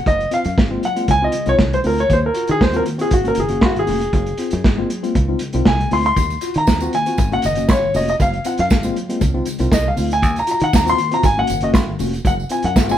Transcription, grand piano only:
0.07 D#5
0.34 F5
0.85 F#5
1.11 G#5
1.24 D#5
1.49 C#5
1.74 C5
1.87 A#4
2.00 C#5
2.13 C5
2.26 A#4
2.51 G#4
2.62 C5
2.76 A#4
3.01 G#4
3.13 F#4
3.28 A#4
3.40 G#4
3.66 F#4
3.79 G#4
5.67 G#5
5.93 C6
6.06 C6
6.58 A#5
6.95 G#5
7.33 F#5
7.46 D#5
7.71 C#5
7.96 D#5
8.10 D#5
8.22 F5
8.46 F#5
8.60 F5
9.74 D#5
9.88 F5
10.13 G#5
10.39 A#5
10.51 A#5
10.64 F#5
10.76 A#5
10.90 C6
11.14 A#5
11.25 G#5
11.39 F#5
11.64 D#5
12.27 F#5
12.52 G#5
12.65 F#5
12.91 G#5

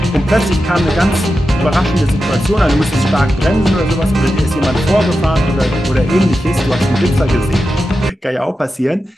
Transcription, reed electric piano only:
0.27 G#3 D#4 G4
0.87 G#3 D#4 G#4
1.24 G#3 D#4 G4
1.60 C4 C#4 G#4
2.69 C4 C#4 G#4
2.93 C4 C#4 G#4
3.16 C4 C#4 G4
3.53 G#3 D#4 G4
4.13 G#3 D#4 G4
4.74 G#3 D#4 A#4
5.10 G#3 D#4 G4
5.47 C4 C#4 G#4
6.55 C4 C#4 G#4
6.80 C4 C#4 G#4
7.04 C4 C#4 G#4
7.40 G#3 D#4 G4
8.01 G#3 D#4 G4

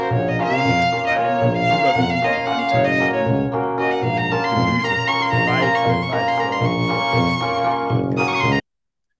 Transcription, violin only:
0.00 C5
0.13 C#5
0.28 D#5
0.43 F5
1.07 D#5
1.19 C#5
1.57 F5
1.85 F#5
2.10 F5
2.24 C#5 D#5
2.29 D#5
2.33 F5
2.46 F#5
2.59 F5
2.71 C#5
2.85 D#5
3.13 C#5
3.79 D#5
3.91 F#5
4.04 F5
4.18 A#5
4.32 A5
4.44 C6
4.85 A#5
5.08 C#6
5.23 C6
5.33 A#5
5.48 C6
5.62 A#5
5.75 C#6
5.89 C6
6.02 C#6
6.15 A#5
6.28 C6
6.40 A#5
6.52 C6
6.66 C#6
8.17 D#6
8.28 C#6
8.33 C#6 D#6
8.40 C6
8.52 A#5

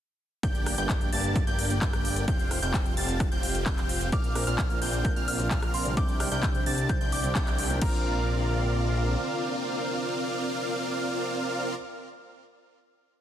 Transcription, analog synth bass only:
0.43 G1
0.78 G1
1.13 G1
1.47 G1
1.82 G1
2.28 F1
2.63 F1
2.97 F1
3.32 F1
3.66 F1
4.13 A#1
4.47 A#1
4.82 A#1
5.16 A#1
5.51 A#1
5.97 C2
6.32 C2
6.66 C2
7.01 C2
7.36 C2
7.82 A#1

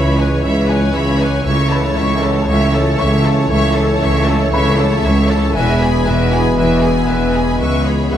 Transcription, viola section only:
Already playing: C#5
0.17 B4
0.43 C#5
0.68 B4
0.93 C#5
1.20 B4
1.45 C#5
1.71 A4
1.96 C#5
2.22 A4
2.48 C#5
2.73 A4
2.99 C#5
3.24 A4
3.50 C#5
3.75 A4
4.01 C#5
4.27 A4
4.53 C#5
4.79 A4
5.04 C#5
5.30 A4
5.55 B4
5.80 G#4
6.07 B4
6.33 G#4
6.58 B4
6.83 G#4
7.09 B4
7.35 G#4
7.60 B4
7.87 G#4
8.12 B4

